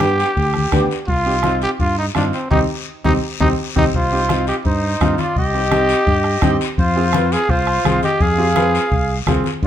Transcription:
Already playing: G2 G4
0.00 B3 D4 G4, bombo rim, high conga, short guiro
0.20 short guiro
0.36 D2, bombo low, high conga, long guiro
0.54 bombo rim, high conga
0.72 D2 B3 D4 G4, bombo low, bombo rim, high conga, short guiro
0.91 short guiro
1.08 C2 F4, bombo low, long guiro
1.26 C4 D#4 G4, high conga
1.43 C4 D#4 F4, bombo rim, high conga, short guiro
1.62 G4, short guiro
1.79 G2 F4, bombo low, high conga, long guiro
1.98 D#4
2.15 G2 C4 D4 D#4 F4, bombo rim, high conga, short guiro
2.33 C4, short guiro
2.51 C2 C4 D#4 G4, bombo low, high conga, long guiro
3.05 C2 C4 D#4 G4, bombo low, high conga, long guiro
3.40 C2 C4 D#4 G4, bombo low, high conga, long guiro
3.76 C2 C4 D#4 G4, bombo low, high conga, long guiro
3.94 C2 F4 C5, bombo low, long guiro
4.11 C4 D#4 G4, high conga
4.29 C4 D#4 F4, bombo rim, high conga, short guiro
4.47 G4 D#5, short guiro
4.65 G2 D#4 C5, bombo low, high conga, long guiro
5.01 G2 C4 D#4 F4, bombo low, bombo rim, high conga, short guiro
5.18 F4 D5, high conga, short guiro
5.36 C2 G4 D#5, bombo low, long guiro
5.54 C4 D#4 G4, high conga
5.71 C4 D#4 G4, bombo rim, high conga, short guiro
5.89 short guiro
6.07 G2, bombo low, high conga, long guiro
6.24 bombo rim
6.42 G2 C4 D#4 G4, bombo low, bombo rim, high conga, low conga, short guiro
6.61 short guiro
6.78 F2 F4 C5, bombo low, long guiro
6.96 C4 F4 G#4, high conga
7.13 C4 F4 B4, bombo rim, high conga, short guiro
7.32 G#4 F5, short guiro
7.49 C2 F4 C5, bombo low, high conga, long guiro
7.67 bombo rim
7.85 C2 C4 F4 G#4, bombo rim, high conga, short guiro
8.03 G4 D#5, high conga, short guiro
8.20 F2 G#4 F5, bombo low, long guiro
8.38 C4 F4 G4, high conga
8.56 C4 F4 B4, bombo rim, high conga, short guiro
8.75 short guiro
8.91 C2, bombo low, high conga, long guiro
9.27 C2 C4 F4 G#4, bombo low, bombo rim, high conga, low conga, short guiro
9.44 high conga, short guiro
9.63 G2, bombo low, long guiro

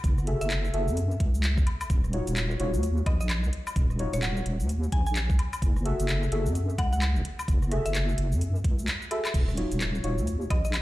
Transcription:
0.04 F#1, kick, closed hi-hat, shaker
0.18 cross-stick, shaker
0.27 F#4 G#4 A4 E5, closed hi-hat
0.41 F#1 E5, closed hi-hat, shaker
0.50 cross-stick, clap, closed hi-hat, shaker
0.65 shaker
0.74 F#1 F#4 G#4 A4 E5, closed hi-hat
0.88 F#2, shaker
0.97 closed hi-hat, shaker
1.11 shaker
1.20 C#2, kick, closed hi-hat
1.34 shaker
1.44 clap, closed hi-hat, shaker
1.58 E1, kick, shaker
1.67 closed hi-hat, high woodblock
1.81 closed hi-hat, high woodblock, shaker
1.90 D#1, kick, closed hi-hat, shaker
2.04 cross-stick, shaker
2.13 D#4 F4 F#4 C#5, closed hi-hat
2.27 D#1, closed hi-hat, shaker
2.36 cross-stick, clap, closed hi-hat, shaker
2.51 shaker
2.60 D#1 D#4 F4 F#4 C#5, closed hi-hat
2.74 D#2, shaker
2.83 closed hi-hat, shaker
2.97 shaker
3.06 A#1 D#5, kick, closed hi-hat, high woodblock
3.21 D#5, shaker
3.30 clap, closed hi-hat, high woodblock, shaker
3.44 C#2, shaker
3.53 closed hi-hat
3.67 high woodblock, shaker
3.76 D#1, kick, closed hi-hat, shaker
3.90 cross-stick, shaker
3.99 D#4 F4 F#4 C#5, closed hi-hat
4.13 D#1 C#5, closed hi-hat, shaker
4.23 F#5, cross-stick, clap, closed hi-hat, shaker
4.37 shaker
4.46 D#1, closed hi-hat
4.60 D#2, shaker
4.69 closed hi-hat, shaker
4.83 shaker
4.92 A#1 G#5, kick, closed hi-hat
5.06 G#5, shaker
5.16 clap, closed hi-hat, shaker
5.30 C#2, kick, shaker
5.39 closed hi-hat, high woodblock
5.53 closed hi-hat, high woodblock, shaker
5.62 F#1, kick, closed hi-hat, shaker
5.76 cross-stick, shaker
5.85 F#4 G#4 A4 E5, closed hi-hat
5.99 F#1, closed hi-hat, shaker
6.09 cross-stick, clap, closed hi-hat, shaker
6.23 shaker
6.32 F#1 F#4 G#4 A4 E5, closed hi-hat
6.46 F#2, shaker
6.55 closed hi-hat, shaker
6.69 shaker
6.78 C#2 F#5, kick, closed hi-hat, high woodblock
6.93 F#5, shaker
7.02 clap, closed hi-hat, high woodblock, shaker
7.16 E1, shaker
7.25 closed hi-hat
7.39 high woodblock, shaker
7.48 F#1, kick, closed hi-hat, shaker
7.62 cross-stick, shaker
7.71 F#4 G#4 A4 E5, cross-stick, closed hi-hat
7.86 F#1 E5, closed hi-hat, shaker
7.95 cross-stick, clap, closed hi-hat, shaker
8.09 shaker
8.18 F#1, closed hi-hat
8.32 F#2, shaker
8.41 closed hi-hat, shaker
8.55 shaker
8.64 C#2, kick, closed hi-hat
8.79 shaker
8.88 clap, closed hi-hat, shaker
9.02 shaker
9.11 F#4 G#4 A4 E5, closed hi-hat, high woodblock
9.25 clap, closed hi-hat, high woodblock, shaker
9.34 D#1, kick, closed hi-hat, crash, shaker
9.48 cross-stick, shaker
9.57 D#4 F4 F#4 C#5, closed hi-hat
9.72 D#1, closed hi-hat, shaker
9.81 cross-stick, clap, closed hi-hat, shaker
9.95 shaker
10.04 D#1 D#4 F4 F#4 C#5, closed hi-hat
10.18 D#2, shaker
10.27 closed hi-hat, shaker
10.41 shaker
10.50 A#1 D#5, kick, closed hi-hat, high woodblock
10.65 D#5, shaker
10.74 clap, closed hi-hat, high woodblock, shaker

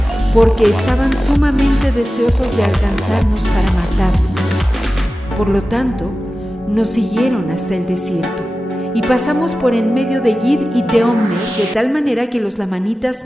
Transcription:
Already playing: F#1 A3 C#4 E4 F#4 C#5 E5
0.09 F#5, snare, closed hi-hat, shaker
0.19 F#1, closed hi-hat, open hi-hat, ride, shaker
0.32 closed hi-hat, shaker
0.42 F#1, kick, closed hi-hat, ride, shaker
0.56 shaker
0.65 F#2, clap, open hi-hat, ride, shaker
0.78 A3 C#4 F#4 A4 E5, finger snap, snare, shaker
0.89 F#1, kick, snare, clap, closed hi-hat, shaker
1.02 snare, shaker
1.12 F#1, finger snap, closed hi-hat, open hi-hat, ride, shaker
1.19 closed hi-hat
1.25 snare, closed hi-hat, shaker
1.35 F#1, kick, closed hi-hat, ride, shaker
1.49 shaker
1.59 A3 C#4 F#4 A4, closed hi-hat, open hi-hat, ride, shaker
1.72 snare, closed hi-hat, shaker
1.82 kick, snare, clap, closed hi-hat, shaker
1.95 closed hi-hat, shaker
2.05 closed hi-hat, open hi-hat, ride, shaker
2.18 closed hi-hat, shaker
2.29 F#1, kick, closed hi-hat, ride, shaker
2.42 snare, shaker
2.52 F#2, closed hi-hat, open hi-hat, ride, shaker
2.65 finger snap, closed hi-hat, shaker
2.75 F#1, kick, snare, clap, closed hi-hat, shaker
2.88 closed hi-hat, shaker
2.98 F#2, finger snap, closed hi-hat, open hi-hat, ride, shaker
3.05 closed hi-hat
3.11 closed hi-hat, shaker
3.21 F#1, kick, closed hi-hat, ride, shaker
3.35 snare, shaker
3.45 A3 C#4 F#4 A4, snare, closed hi-hat, open hi-hat, ride, shaker
3.58 snare, closed hi-hat, shaker
3.68 F#1, kick, snare, clap, shaker
3.81 snare, closed hi-hat, shaker
3.91 F#1, closed hi-hat, open hi-hat, ride, shaker
4.04 closed hi-hat, shaker
4.14 F#2, kick, snare, closed hi-hat, ride, shaker
4.28 shaker
4.38 A3 C#4 F#4 B4, snare, clap, closed hi-hat, open hi-hat, ride, shaker
4.44 snare, closed hi-hat
4.50 A3 C#4 F#4 A4, finger snap, snare, closed hi-hat, shaker
4.56 snare, closed hi-hat
4.61 A1, kick, snare, clap, closed hi-hat, shaker
4.74 snare, shaker
4.84 F#1, snare, closed hi-hat, open hi-hat, ride, shaker
4.91 closed hi-hat
4.97 snare, closed hi-hat, shaker
5.07 F#3 C#4 F#4 A4, impact
5.31 A3 C#4 F#4 A4
5.64 C#5
6.47 closed hi-hat
6.58 F#5
6.70 closed hi-hat
6.77 closed hi-hat
6.84 closed hi-hat
6.93 closed hi-hat
7.17 A3 C#4 F#4 A4
7.86 closed hi-hat
8.23 A3 C#4 F#4 A4
8.79 closed hi-hat
9.03 A3 C#4 F#4 A4
9.39 closed hi-hat
9.73 closed hi-hat
10.09 closed hi-hat
10.19 closed hi-hat
10.42 closed hi-hat
10.49 closed hi-hat
10.56 closed hi-hat
10.66 closed hi-hat, noise sweep
10.89 A3 C#4 F#4 A4
11.25 closed hi-hat

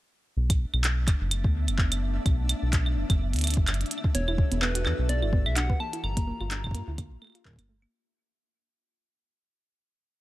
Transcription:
0.37 B1 A3 B3 D4 E5
0.50 kick, closed hi-hat, claves
0.74 B1, claves
0.84 clap, closed hi-hat
1.08 F#1, kick, clap, closed hi-hat, claves
1.21 F#1
1.31 closed hi-hat, claves
1.44 D2, kick
1.68 F#1, closed hi-hat, claves
1.78 kick, clap
1.92 closed hi-hat, claves
2.26 B1, kick, closed hi-hat, claves
2.49 closed hi-hat, claves
2.63 B1
2.73 kick, clap, closed hi-hat
2.86 claves
2.97 F#1
3.10 F#1, kick, closed hi-hat, claves
3.33 D2, closed hi-hat
3.36 closed hi-hat
3.39 closed hi-hat
3.41 closed hi-hat
3.44 closed hi-hat, claves
3.47 closed hi-hat, claves
3.50 closed hi-hat
3.54 F#1, kick, closed hi-hat
3.67 clap, closed hi-hat, claves
3.74 closed hi-hat
3.81 closed hi-hat
3.86 closed hi-hat
3.91 E3 F#4 G4 A4, closed hi-hat
3.98 claves
4.04 kick
4.15 E1 B3 C#5, closed hi-hat
4.28 E4, claves
4.38 kick
4.52 E1 B3, closed hi-hat
4.62 B3 B4, clap, claves
4.75 F#4, closed hi-hat
4.86 E2 D4, clap, claves
4.99 B1
5.09 B3 D5, closed hi-hat
5.22 G1 E4, claves
5.33 B3, kick
5.46 B1 E5, claves
5.56 D4 F#5, clap, closed hi-hat
5.70 B4, kick
5.80 A#3 F4 A5, claves
5.93 E4, closed hi-hat
6.04 G1 A#5, claves
6.17 A#3, kick, closed hi-hat
6.27 A#3
6.40 G1 F4, claves
6.51 D4, clap, closed hi-hat
6.64 kick, claves
6.67 kick
6.71 G2 A#3, kick, closed hi-hat
6.88 D2 E4
6.98 A#3, kick, closed hi-hat, claves
7.11 A#1
7.22 A3, claves
7.24 claves
7.35 F4, closed hi-hat
7.45 A#4, kick, clap
7.48 kick
7.51 kick
7.53 kick
7.56 G1 A#3, kick, closed hi-hat, claves
7.69 A3
7.82 A#3, claves

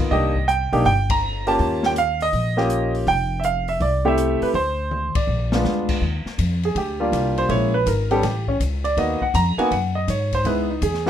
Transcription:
0.11 C2 A#3 D4 D#4 G4 D#5, kick
0.36 kick
0.48 G5, closed hi-hat
0.72 B1 A#3 D4 D#4 G4, open hi-hat
0.85 G1 G5, kick, open hi-hat
1.10 A#5, kick, ride
1.47 A#3 C#4 F4 G4 A5, open hi-hat
1.59 D#2, kick, open hi-hat
1.83 G5, snare
1.96 F5, closed hi-hat
2.21 D#5, open hi-hat
2.33 A#1, kick, open hi-hat
2.57 A#3 C#4 F4 G4, snare
2.70 closed hi-hat
2.95 open hi-hat
3.07 F1 G5, kick, open hi-hat
3.40 E5, closed hi-hat
3.45 F5
3.68 E5, open hi-hat
3.80 C2 D5, kick, open hi-hat
4.05 A3 C4 E4 G4 E5
4.18 closed hi-hat
4.41 B4, muted upright bass stroke, open hi-hat
4.54 D2 C5, kick, open hi-hat
4.91 mid tom
5.15 D5, muted upright bass stroke, kick, ride
5.27 A#1
5.52 G#3 B3 D4 F4, snare
5.64 D2, snare
5.89 kick, crash
6.01 D#2
6.26 muted upright bass stroke, snare
6.38 F2, kick, hi-hat pedal, ride
6.63 G#4, ride
6.75 D2 G4, kick, ride
7.00 G3 A#3 D4 F4
7.12 C2, kick, hi-hat pedal, ride
7.38 C5, ride
7.49 A#1 G#3 A#3 C#4 E4 C#5, kick, ride
7.74 B4
7.86 G#1 A#4, kick, hi-hat pedal, ride
8.11 G3 B3 C#4 G4 A4, ride
8.23 A1 G4, kick, snare, ride
8.48 C#4, kick
8.60 C#2, kick, hi-hat pedal, ride
8.84 D5, ride
8.97 D#2 A#3 B3 D#4 F#4 D#5, kick, ride
9.21 F#5, muted upright bass stroke, kick
9.34 F2 A#5, kick, hi-hat pedal, ride
9.58 A#3 B3 D#4 F#4 G#5, muted upright bass stroke, ride
9.71 F#2 F#5, kick, ride
9.95 D#5
10.08 G#2 C#5, kick, hi-hat pedal, ride
10.32 C5, kick, ride
10.45 C#2 G#3 B3 D#4 E4 B4, kick, ride
10.71 D#4
10.82 E2 G#4, kick, hi-hat pedal, ride
10.94 snare
11.06 G3 A#3 E4 F#4, snare

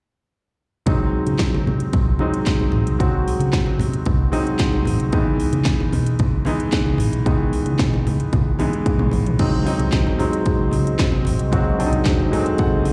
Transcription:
0.86 C#2 F#3 G#3 C4 D#4, kick, closed hi-hat
1.27 C#3, closed hi-hat, high conga
1.38 kick, snare, clap, closed hi-hat, muted conga
1.54 high conga
1.67 C3, low conga
1.80 closed hi-hat
1.93 C2, kick, closed hi-hat, muted conga, low conga
2.19 F#3 G#3 C4 D#4, muted conga, high conga
2.34 closed hi-hat
2.46 kick, snare, clap, closed hi-hat
2.60 C2, high conga
2.72 A1, muted conga, low conga
2.86 C2, closed hi-hat
2.99 C#2 F#3 G#3 C4 F#4, kick, closed hi-hat, muted conga
3.28 open hi-hat
3.40 C#3, closed hi-hat, high conga
3.52 kick, snare, clap, closed hi-hat, muted conga
3.66 high conga
3.79 C3, open hi-hat, muted conga, low conga
3.94 closed hi-hat
4.06 C2, kick, closed hi-hat, muted conga, low conga
4.32 F#3 G#3 C4 D#4, open hi-hat, high conga
4.47 closed hi-hat
4.59 kick, snare, clap, closed hi-hat
4.72 C2, high conga
4.85 A1, open hi-hat, muted conga, low conga
5.00 C2, closed hi-hat
5.12 C#2 D#3 G#3 B3 D#4, kick, closed hi-hat
5.18 E3
5.40 open hi-hat
5.52 C#3, closed hi-hat, high conga
5.64 kick, snare, clap, closed hi-hat, muted conga
5.80 high conga
5.92 B2, open hi-hat, muted conga, low conga
6.06 closed hi-hat
6.19 C#2, kick, closed hi-hat, muted conga, low conga
6.45 E3 G#3 B3 D#4, open hi-hat, muted conga, high conga
6.60 closed hi-hat
6.72 kick, snare, clap, closed hi-hat
6.85 C#2, high conga
6.98 A1, open hi-hat, muted conga, low conga
7.12 B1, closed hi-hat
7.25 C#2 D#3 G#3 B3 D#4, kick, closed hi-hat
7.32 E3
7.53 open hi-hat
7.65 C#3, closed hi-hat, high conga
7.79 B2, kick, snare, clap, closed hi-hat
7.94 high conga
8.06 C#2, open hi-hat, low conga
8.20 closed hi-hat
8.33 C#2, kick, closed hi-hat, high tom, muted conga, low conga
8.59 E3 G#3 B3 D#4, open hi-hat, mid tom, high conga
8.73 closed hi-hat
8.86 kick, closed hi-hat, mid tom
8.98 B1, mid tom, high conga
9.11 A1, floor tom, open hi-hat, muted conga, low conga
9.26 B1, closed hi-hat, floor tom
9.39 C#2 F#3 G#3 C4 D#4 F#4 G#4 D#5, kick, closed hi-hat, crash, muted conga
9.65 F#3 G#3 C4 D#4, open hi-hat
9.79 C2, closed hi-hat, high conga
9.92 D#2, kick, snare, clap, closed hi-hat
10.07 high conga
10.18 F#3 G#3 C4 D#4, open hi-hat, low conga
10.33 closed hi-hat
10.46 kick, closed hi-hat, muted conga
10.59 C#2
10.71 C#3, open hi-hat, high conga
10.87 closed hi-hat
10.99 kick, snare, clap, closed hi-hat, muted conga
11.12 C3, high conga
11.25 A1, open hi-hat, muted conga, low conga
11.39 C2, closed hi-hat
11.52 C#2 F#3 G#3 C4 F#4, kick, closed hi-hat, muted conga
11.79 F#3 G#3 C4 D4, open hi-hat, muted conga
11.86 D#4
11.92 C2, closed hi-hat, high conga
12.05 D#2, kick, snare, clap, closed hi-hat, muted conga
12.20 high conga
12.31 F#3 G#3 A3 D#4 G#5, open hi-hat, muted conga, low conga
12.39 C4
12.46 closed hi-hat
12.58 F#5, kick, closed hi-hat, muted conga
12.72 C#2
12.85 C#3, open hi-hat, muted conga, high conga

